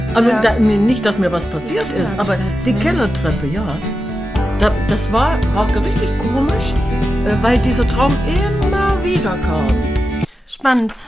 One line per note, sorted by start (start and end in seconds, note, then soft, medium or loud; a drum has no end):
0.00 0.13 E4 medium
0.00 0.13 G4 medium
0.08 0.45 D2 medium
0.08 0.61 D3 medium
0.08 0.62 A3 medium
0.08 0.62 D4 medium
0.08 0.62 F#4 medium
0.35 0.88 D4 medium
0.48 0.85 D2 medium
0.62 0.87 D3 medium
0.62 0.87 A3 medium
0.62 0.88 D4 medium
0.62 0.89 F#4 medium
0.88 1.38 D2 medium
0.88 1.01 D3 medium
0.88 1.02 A3 medium
0.88 1.02 D4 medium
0.88 1.00 F#4 medium
1.01 1.29 A3 soft
1.01 1.28 D4 medium
1.01 1.27 F#4 soft
1.15 2.27 A3 medium
1.28 1.41 A3 soft
1.28 1.41 D4 soft
1.28 1.42 F#4 medium
1.42 1.91 D2 medium
1.42 1.67 D3 medium
1.42 1.68 A3 medium
1.42 1.68 D4 medium
1.42 1.69 F#4 medium
1.68 1.94 D3 medium
1.68 1.95 A3 medium
1.68 1.96 D4 medium
1.68 1.96 F#4 medium
1.95 2.20 B1 medium
1.95 2.09 D3 medium
1.95 2.09 A3 medium
1.95 2.08 D4 medium
1.95 2.07 F#4 medium
2.09 2.23 A3 soft
2.09 2.23 D4 soft
2.09 2.22 F#4 medium
2.22 2.59 C2 medium
2.22 2.75 C3 medium
2.22 2.75 E3 medium
2.22 2.76 G3 medium
2.22 2.76 C4 medium
2.22 2.76 E4 medium
2.49 3.01 E4 medium
2.63 2.99 C2 medium
2.76 3.03 C3 medium
2.76 3.01 E3 medium
2.76 3.02 G3 medium
2.76 3.02 C4 medium
2.76 3.03 E4 medium
3.02 3.27 C2 medium
3.02 3.15 E3 medium
3.02 3.15 G3 medium
3.02 3.14 C4 medium
3.02 3.13 E4 medium
3.15 3.29 G3 soft
3.15 3.29 C4 soft
3.15 3.28 E4 soft
3.28 3.54 D2 medium
3.28 3.42 D3 medium
3.28 4.35 E3 medium
3.28 3.42 F#3 medium
3.28 3.42 A3 medium
3.28 3.42 D4 medium
3.28 3.40 E4 medium
3.41 3.54 A3 soft
3.41 3.54 D4 soft
3.41 3.55 E4 medium
3.55 4.05 D2 medium
3.55 3.68 F#3 medium
3.55 3.69 A3 medium
3.55 3.69 D4 medium
3.55 3.68 E4 medium
3.69 3.82 A3 soft
3.69 3.82 D4 soft
3.69 3.82 E4 soft
3.82 4.09 D3 medium
3.82 4.07 F#3 medium
3.82 4.08 A3 medium
3.82 4.08 D4 medium
3.82 4.09 E4 medium
3.82 4.41 F#4 medium
4.08 4.34 F#1 medium
4.08 4.22 F#3 medium
4.08 4.22 A3 medium
4.08 4.22 D4 medium
4.08 4.20 E4 medium
4.22 4.35 A3 soft
4.22 4.34 D4 soft
4.22 4.35 E4 soft
4.34 5.12 G1 medium
4.34 4.60 G3 medium
4.34 4.61 B3 medium
4.34 6.44 D4 medium
4.34 4.61 D4 loud
4.34 6.45 A4 medium
4.34 4.62 A4 medium
4.34 6.46 B4 medium
4.34 6.46 G5 medium
4.34 kick loud
4.34 shaker medium
4.49 shaker medium
4.61 4.75 G3 medium
4.61 4.76 B3 medium
4.61 4.75 D4 medium
4.61 4.74 A4 medium
4.61 kick loud
4.75 4.87 B3 soft
4.75 4.88 D4 medium
4.75 4.88 A4 medium
4.75 shaker soft
4.88 5.13 G3 medium
4.88 5.14 B3 medium
4.88 5.15 D4 medium
4.88 5.16 A4 medium
4.88 snare loud
4.88 shaker medium
5.03 shaker medium
5.15 5.41 G1 medium
5.15 5.28 G3 medium
5.15 5.29 B3 medium
5.15 5.28 D4 medium
5.15 5.27 A4 medium
5.28 5.41 B3 soft
5.28 5.42 D4 medium
5.28 5.42 A4 medium
5.28 shaker medium
5.42 6.19 G1 loud
5.42 5.55 G3 medium
5.42 5.56 B3 medium
5.42 5.55 D4 medium
5.42 5.54 A4 medium
5.42 kick loud
5.42 shaker medium
5.55 5.82 B3 medium
5.55 5.81 D4 medium
5.55 5.80 A4 medium
5.55 shaker medium
5.69 6.54 A4 medium
5.69 kick medium
5.69 shaker soft
5.81 5.95 B3 soft
5.81 5.95 D4 medium
5.81 5.95 A4 medium
5.81 snare soft
5.81 shaker soft
5.95 6.21 G3 medium
5.95 6.22 B3 medium
5.95 6.22 D4 medium
5.95 6.23 A4 loud
5.95 snare loud
5.95 shaker medium
6.10 shaker medium
6.22 6.47 F#1 medium
6.22 6.35 G3 medium
6.22 6.36 B3 medium
6.22 6.36 D4 medium
6.22 6.35 A4 medium
6.22 shaker soft
6.35 6.48 B3 soft
6.35 6.49 D4 soft
6.35 6.49 A4 medium
6.35 shaker medium
6.47 7.25 E1 loud
6.47 6.76 E2 medium
6.47 6.76 B2 medium
6.47 6.75 E3 medium
6.47 6.75 G3 medium
6.47 6.76 B3 medium
6.47 8.57 E4 medium
6.47 8.58 G4 medium
6.47 6.76 G4 medium
6.47 8.59 B4 medium
6.47 8.59 G5 medium
6.47 kick loud
6.47 shaker medium
6.63 shaker medium
6.76 6.89 E3 medium
6.76 6.89 G3 medium
6.76 6.89 B3 medium
6.76 7.55 E4 medium
6.76 6.88 G4 medium
6.76 kick medium
6.89 7.01 E3 soft
6.89 7.01 G3 medium
6.89 7.02 B3 medium
6.89 7.02 G4 medium
6.89 shaker soft
7.02 7.29 E2 medium
7.02 7.29 B2 medium
7.02 7.27 E3 loud
7.02 7.28 G3 medium
7.02 7.29 B3 medium
7.02 7.29 G4 medium
7.02 snare loud
7.02 shaker medium
7.16 shaker medium
7.28 7.54 E1 loud
7.28 7.42 E3 medium
7.28 7.42 G3 medium
7.28 7.42 B3 medium
7.28 7.41 G4 medium
7.28 shaker medium
7.42 7.54 E3 soft
7.42 7.54 G3 soft
7.42 7.55 B3 medium
7.42 7.56 G4 medium
7.42 shaker soft
7.55 8.32 E1 loud
7.55 7.69 E3 medium
7.55 7.69 G3 medium
7.55 7.68 B3 medium
7.55 8.08 E4 medium
7.55 7.67 G4 medium
7.55 kick loud
7.55 shaker medium
7.68 7.96 E3 soft
7.68 7.95 G3 medium
7.68 7.95 B3 medium
7.68 7.94 G4 medium
7.68 shaker medium
7.82 8.68 G4 medium
7.82 kick medium
7.82 shaker soft
7.95 8.08 E3 medium
7.95 8.09 G3 medium
7.95 8.09 B3 medium
7.95 8.09 G4 medium
7.95 shaker medium
8.09 8.36 E2 medium
8.09 8.36 B2 medium
8.09 8.34 E3 medium
8.09 8.34 G3 medium
8.09 8.35 B3 medium
8.09 8.68 E4 medium
8.09 8.36 G4 loud
8.09 snare loud
8.09 shaker medium
8.23 shaker medium
8.35 8.60 C2 medium
8.35 8.61 E3 medium
8.35 8.62 G3 medium
8.35 8.63 B3 medium
8.35 8.63 G4 medium
8.35 kick medium
8.49 shaker medium
8.61 9.38 D2 loud
8.61 8.87 D3 loud
8.61 10.25 F#3 medium
8.61 8.88 A3 medium
8.61 10.18 D4 medium
8.61 8.88 D4 loud
8.61 10.19 F#4 medium
8.61 8.89 F#4 medium
8.61 10.20 A4 medium
8.61 10.20 F#5 medium
8.61 kick loud
8.61 shaker medium
8.76 shaker medium
8.88 9.02 D3 medium
8.88 9.02 A3 medium
8.88 9.02 D4 medium
8.88 9.01 F#4 medium
8.88 kick medium
8.88 shaker medium
9.02 9.15 A3 medium
9.02 9.14 D4 medium
9.02 9.15 F#4 medium
9.02 shaker soft
9.15 9.40 D3 medium
9.15 9.41 A3 medium
9.15 9.42 D4 medium
9.15 9.43 F#4 loud
9.15 snare loud
9.15 shaker medium
9.29 shaker medium
9.41 9.67 D2 loud
9.41 9.55 D3 medium
9.41 9.56 A3 medium
9.41 9.55 D4 medium
9.41 9.54 F#4 medium
9.41 9.95 A4 medium
9.55 9.68 A3 medium
9.55 9.69 D4 medium
9.55 9.69 F#4 medium
9.55 shaker medium
9.68 10.25 D2 loud
9.68 9.82 D3 medium
9.68 9.83 A3 medium
9.68 9.82 D4 medium
9.68 9.81 F#4 medium
9.68 kick loud
9.68 shaker medium
9.82 10.10 A3 medium
9.82 10.09 D4 medium
9.82 10.08 F#4 medium
9.82 shaker medium
9.96 10.25 A4 medium
9.96 kick medium
9.96 shaker soft
10.09 10.21 A3 medium
10.09 10.22 D4 medium
10.09 10.22 F#4 medium
10.09 shaker soft